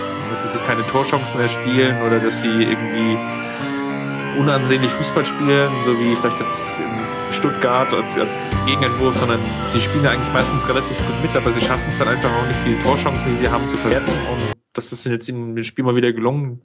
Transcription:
Already playing: distorted electric guitar G2 B3 D4 G4, transistor combo organ G3 B3 D4 B4 D5, lead electric guitar E5
0.20 distorted electric guitar D4
0.51 distorted electric guitar G4
0.56 lead electric guitar D5
0.81 distorted electric guitar D4
1.11 distorted electric guitar A#2, transistor combo organ F3 A#4 D5
1.15 transistor combo organ A#3, lead electric guitar F5
1.42 distorted electric guitar A#3
1.74 distorted electric guitar F4, lead electric guitar A5
2.05 distorted electric guitar D4
2.26 lead electric guitar G5
2.36 distorted electric guitar A#3, lead electric guitar G5
2.67 distorted electric guitar D4
2.98 distorted electric guitar F4, lead electric guitar F5
3.29 distorted electric guitar D4
3.58 distorted electric guitar C#3, transistor combo organ G#3 C#4 G#4 C#5, lead electric guitar F5
3.89 distorted electric guitar G#3
4.19 distorted electric guitar F4, lead electric guitar G5
4.50 distorted electric guitar C#4
4.81 distorted electric guitar G#3, lead electric guitar F5
5.11 distorted electric guitar C#4
5.32 lead electric guitar D#5
5.42 distorted electric guitar F4
5.47 lead electric guitar C#5
5.73 distorted electric guitar C#4
6.04 distorted electric guitar E2, transistor combo organ E3 G3 B3 G4 B4, lead electric guitar D5
6.34 distorted electric guitar G3
6.66 distorted electric guitar G4, lead electric guitar F5
6.97 distorted electric guitar B3, lead electric guitar E5
7.28 distorted electric guitar G3
7.60 distorted electric guitar B3
7.91 distorted electric guitar G4
8.20 distorted electric guitar B3
8.50 picked electric bass G1, distorted electric guitar G2, transistor combo organ D3 B4, lead electric guitar D5, kick, ride, tambourine
8.82 distorted electric guitar B3, ride, tambourine
8.98 kick
9.13 picked electric bass G1, distorted electric guitar G4, lead electric guitar F5, snare, ride, tambourine
9.44 picked electric bass D2, distorted electric guitar D4, ride, tambourine
9.60 lead electric guitar E5, snare
9.74 picked electric bass G1, distorted electric guitar B3, lead electric guitar E5, ride
9.90 tambourine
10.05 picked electric bass D2, distorted electric guitar D4, ride, tambourine
10.36 picked electric bass B1, distorted electric guitar G4, lead electric guitar D5, snare, ride, tambourine
10.67 distorted electric guitar D4, ride, tambourine
10.97 picked electric bass A#1, distorted electric guitar A#2, transistor combo organ F3 A#3 F4 A#4, kick, ride, tambourine
11.02 lead electric guitar F5
11.30 distorted electric guitar A#3, ride, tambourine
11.45 kick, tambourine
11.60 picked electric bass A#1, distorted electric guitar F4, snare, ride, tambourine
11.65 lead electric guitar A5
11.76 kick
11.90 picked electric bass A#1, distorted electric guitar D4, ride, tambourine
12.21 picked electric bass D2, distorted electric guitar A#3, ride
12.28 lead electric guitar G5
12.38 tambourine
12.52 picked electric bass A#1, distorted electric guitar D4, kick, ride, tambourine
12.82 picked electric bass F2, distorted electric guitar F4, snare, ride, tambourine
12.89 lead electric guitar F5
13.13 picked electric bass A#1, distorted electric guitar D4, kick, ride, tambourine
13.42 picked electric bass C#2, transistor combo organ C#3 G#3 F4 G#4, distorted electric guitar C#3, kick, ride
13.48 lead electric guitar F5, tambourine
13.76 distorted electric guitar G#3, ride, tambourine
13.91 kick, tambourine
14.07 picked electric bass C#2, distorted electric guitar F4, snare, ride, tambourine
14.12 lead electric guitar G#5
14.38 picked electric bass G#2, distorted electric guitar C#4, snare, ride, tambourine

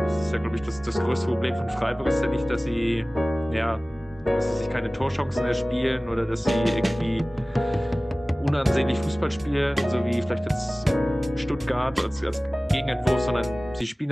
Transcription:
Already playing: fingered electric bass D#2, grand piano D#3 G#3 F4 F#4 C#5
0.59 fingered electric bass C#2
0.95 fingered electric bass F2, grand piano G#3 F4 F#4 A#4
1.32 grand piano C#5
1.50 grand piano F5
1.68 fingered electric bass A#1, grand piano F#5
1.87 grand piano D#5
2.04 fingered electric bass B1, grand piano C#3 B3 D#4 A#4 C#5
2.80 fingered electric bass A#1
3.15 fingered electric bass D#2, grand piano D#3 A#3 D#4 G4 C#5
3.89 fingered electric bass G1
4.25 fingered electric bass G#1, grand piano G#2 A#3 F#4 A#4 C#5
4.32 grand piano B3
5.00 fingered electric bass F#1
5.35 fingered electric bass A#1, grand piano B3 F#4 A#4 D#5
6.09 fingered electric bass A1
6.45 fingered electric bass A#1, grand piano A#2 B3 G#4 A#4 D5, snare
6.65 snare
6.84 snare
7.00 high tom
7.19 fingered electric bass G#1, high tom
7.38 mid tom
7.54 fingered electric bass B1, grand piano B3 G#4 A#4 F5, mid tom
7.74 mid tom
7.92 mid tom
8.11 floor tom
8.29 fingered electric bass D2, floor tom
8.48 floor tom
8.65 fingered electric bass D#2, grand piano D#3 G#3 F4 F#4 C#5, kick, closed hi-hat
9.03 closed hi-hat
9.40 fingered electric bass C#2, closed hi-hat
9.76 fingered electric bass F2, grand piano G#3 F4 F#4 C#5, cross-stick, closed hi-hat
9.84 grand piano D#5
10.12 closed hi-hat
10.31 grand piano D#5
10.49 fingered electric bass A#1, grand piano F#5, kick, closed hi-hat
10.69 grand piano D#5
10.86 fingered electric bass B1, grand piano C#3 B3 D4 A#4 C#5, kick, closed hi-hat
10.93 grand piano D#4
11.23 closed hi-hat
11.60 fingered electric bass A#1, cross-stick, closed hi-hat
11.96 fingered electric bass C#2, cross-stick, closed hi-hat
12.33 grand piano C#5, closed hi-hat
12.53 grand piano D#5
12.70 fingered electric bass A#1, grand piano F5, kick, closed hi-hat
12.88 grand piano F#5
13.05 fingered electric bass B1, grand piano B2 B3 F#4 G#4 D#5, kick, closed hi-hat
13.43 closed hi-hat

